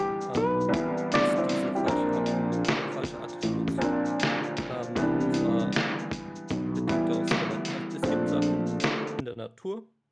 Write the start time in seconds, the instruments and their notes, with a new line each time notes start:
Already playing: felt piano C2 E3 G3 B3 D4 F4
0.00 hollow-body jazz guitar G4
0.21 shaker
0.34 fretless electric bass B1, hollow-body jazz guitar B4, kick, closed hi-hat, shaker
0.61 shaker
0.69 felt piano C2 E3 G3 B3
0.74 felt piano E4, kick, closed hi-hat, shaker
0.98 shaker
1.12 felt piano B3 D4, hollow-body jazz guitar D5, snare, closed hi-hat, shaker
1.36 felt piano C4 E4, shaker
1.49 snare, closed hi-hat
1.75 felt piano E4 G4, shaker
1.86 fretless electric bass A#1, felt piano A#2 F3 A#3, kick, closed hi-hat
1.90 felt piano C4 D4, hollow-body jazz guitar A#4, shaker
2.13 shaker
2.26 closed hi-hat, shaker
2.52 shaker
2.65 snare, closed hi-hat, shaker
2.92 shaker
3.04 kick, closed hi-hat, shaker
3.29 shaker
3.41 fretless electric bass A1, closed hi-hat, shaker
3.68 kick, shaker
3.78 felt piano A#2 F3 A#3, kick, closed hi-hat
3.82 felt piano C4 D4, shaker
4.05 shaker
4.20 snare, closed hi-hat, shaker
4.44 shaker
4.57 kick, snare, closed hi-hat
4.83 shaker
4.95 fretless electric bass C2, felt piano E3 G3 B3, kick, closed hi-hat, shaker
5.01 felt piano D4
5.21 shaker
5.34 closed hi-hat, shaker
5.60 shaker
5.73 snare, closed hi-hat, shaker
5.99 shaker
6.11 kick, closed hi-hat, shaker
6.36 shaker
6.49 fretless electric bass B1, kick, closed hi-hat, shaker
6.75 shaker
6.87 felt piano E3 G3 B3, kick, closed hi-hat, shaker
6.92 felt piano E4
7.13 shaker
7.27 snare, closed hi-hat, shaker
7.51 shaker
7.65 snare, closed hi-hat
7.90 shaker
8.03 fretless electric bass A#1, felt piano F3 A3 C4, kick, closed hi-hat, shaker
8.08 felt piano D4
8.28 shaker
8.42 closed hi-hat, shaker
8.67 shaker
8.80 snare, closed hi-hat, shaker
9.07 shaker